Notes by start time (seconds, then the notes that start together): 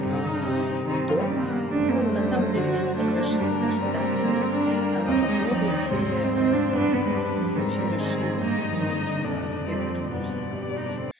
0.02 G2 C3 C4 D#4
0.24 D#3 D#4
0.34 D3 D4
0.44 C3 G3 C4 D#4 G4
0.87 D#3 C4 D#4
1.09 F3 F4
1.18 G3
1.30 G3 A#3 D#4 G4
1.70 F#2 A3 D4 C5
1.91 A#3
2.02 A3
2.12 G3 A3 D4 C5
2.35 F#3
2.55 D3 F#3 F#4
2.76 F#3
2.97 A3 D4 C5
3.18 A#3
3.29 A3
3.39 G2 G3 A#4
3.61 A#3
3.71 A3
3.81 G3 C4 D4 A#4
4.23 D3 A#3
4.44 C4
4.54 D4
4.66 G3 A#3 D4 A#4
5.07 D#2 C4 D#4 D#5
5.28 G#3
5.39 G3
5.49 F3 C4 C5 D5
5.71 D#3
5.90 G#2 C3 C4 C5
6.11 G#3
6.23 C4
6.33 C4 C5
6.53 D4
6.72 G2 B3 D4 B4
6.93 B3
7.04 G#3
7.15 G3 D4 G4 B4
7.36 F3
7.56 G#2 D#3 C4 A#4
7.77 G3
7.88 F3
7.99 D#3 D#4 G#4 D#5
8.20 D#3
8.40 G2 A#3 D#4 D#5
8.60 G3
8.70 F3
8.81 D#3 D#4 D#5
9.02 D3
9.24 F2 A#2 D4 D5
9.44 C3
9.57 D3
9.67 G3 C4 F4 D5
9.89 F3
9.99 D3
10.09 G2 B2 B3 D5
10.53 G3 D4 G4 D5
10.76 D#4
10.87 D4
10.97 D3 C4